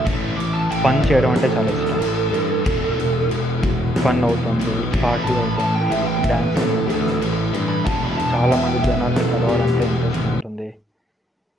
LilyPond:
<<
  \new Staff \with { instrumentName = "Lead electric guitar" } { \time 4/4 \key e \minor \tempo 4 = 92 r8 d'''16 a''16 g''16 e''16 d''16 a'16 a'2~ | a'4 r2 r8. b''16 | a''16 b''16 a''16 g''16 e''16 g''16 e''16 b'16 a'8 a'8 r8. b''16 | a''16 b''16 a''16 g''16 e''16 g''16 e''16 b'16 a'8 g'8 r4 | }
  \new Staff \with { instrumentName = "Analog synth pad" } { \time 4/4 \key e \minor r1 | <e b fis'>2.~ <e b fis'>8 <a e' b'>8~ | <a e' b'>1 | <e b fis''>1 | }
  \new Staff \with { instrumentName = "Distorted electric guitar" } { \clef bass \time 4/4 \key e \minor <a, e a>8 <a, e>8 <a, e>8 <a, e>8 <a, e>8 <a, e>8 <a, e>8 <a, e>8 | <e, b, e>8 <e, b,>8 <e, b,>8 <e, b,>8 <e, b,>8 <e, b,>8 <e, b,>8 <a, e a>8 | <a, e>8 <a, e>8 <a, e>8 <a, e>8 <a, e>8 <a, e>8 <a, e>8 <a, e>8 | <e, b, e>8 <e, b,>8 <e, b,>8 <e, b,>8 <e, b,>8 <e, b,>8 <e, b,>8 <e, b,>8 | }
  \new Staff \with { instrumentName = "Distorted electric guitar" } { \clef bass \time 4/4 \key e \minor <a, e a>8 <a, e>8 <a, e>8 <a, e>8 <a, e>8 <a, e>8 <a, e>8 <a, e>8 | <e, b, e>8 <e, b,>8 <e, b,>8 <e, b,>8 <e, b,>8 <e, b,>8 <e, b,>8 <a, e a>8 | <a, e>8 <a, e>8 <a, e>8 <a, e>8 <a, e>8 <a, e>8 <a, e>8 <a, e>8 | <e, b, e>8 <e, b,>8 <e, b,>8 <e, b,>8 <e, b,>8 <e, b,>8 <e, b,>8 <e, b,>8 | }
  \new Staff \with { instrumentName = "Picked electric bass" } { \clef bass \time 4/4 \key e \minor a,,8 a,,8 a,,8 a,,8 a,8 d,8 a,,8 g,8 | e,,8 e,,8 e,,4 e,,8 e,,8 b,,8 a,,8 | a,,8 a,,8 a,,8 a,,8 a,8 d,8 a,,8 g,8 | e,,8 e,,8 e,,4 e,,8 e,,8 e,,8 gis,,8 | }
  \new DrumStaff \with { instrumentName = "Drums" } \drummode { \time 4/4 <cymc bd>8 cymc8 cymc8 <cymc bd>8 <cymc sn>8 cymc16 sn16 cymc8 cymc8 | <cymc bd>8 cymc8 cymc8 <cymc bd>8 <cymc sn>8 cymc8 cymc8 <cymc bd>8 | cymc8 cymc8 cymc8 <cymc bd>8 <cymc sn>8 cymc16 sn16 cymc8 cymc8 | <cymc bd>8 cymc8 cymc8 <cymc bd>8 <cymc sn>8 cymc16 sn16 cymc8 cymc8 | }
>>